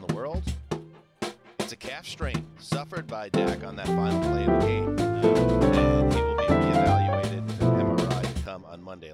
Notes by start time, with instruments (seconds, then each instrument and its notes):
0.09 mid tom
0.34 kick
0.47 kick, hi-hat pedal
0.71 mid tom
1.22 snare
1.60 snare, hi-hat pedal
1.84 snare
2.22 kick
2.34 mid tom
2.72 hi-hat pedal, mid tom
2.96 mid tom
3.09 mid tom
3.34 grand piano G3 C4 F4 A4, mid tom
3.46 upright bass D2, brush sweep, snare
3.84 upright bass F2, grand piano G4, snare, hi-hat pedal
4.10 grand piano E4, snare
4.21 upright bass D2, snare
4.26 grand piano F4
4.47 grand piano F3 A3 B3 E4 G4
4.60 upright bass G1, grand piano A4, brush sweep, snare
4.87 grand piano D4
4.97 upright bass A1, grand piano F4, snare, hi-hat pedal
5.22 grand piano F3 A3 B3 E4 A4, snare
5.35 upright bass B1, grand piano B4, snare, hi-hat pedal
5.48 snare
5.60 grand piano D3 G3 C4 D4 C#5, snare
5.73 upright bass C2, brush sweep, snare
5.77 grand piano D5
6.01 grand piano G4
6.10 upright bass D2, grand piano A#4, snare, hi-hat pedal
6.38 grand piano D5
6.48 upright bass E2, grand piano D3 G3 C4 E4 E5, snare
6.61 snare
6.73 grand piano F5, snare
6.85 upright bass G2, grand piano G5, brush sweep, snare
7.08 grand piano C#5
7.13 grand piano D5
7.23 upright bass A2, snare, hi-hat pedal
7.48 snare
7.60 upright bass B2, grand piano F3 A3 B3 E4, snare
7.74 upright bass G2
7.87 upright bass F2
7.98 upright bass C2, snare
8.10 snare
8.23 snare
8.35 kick, hi-hat pedal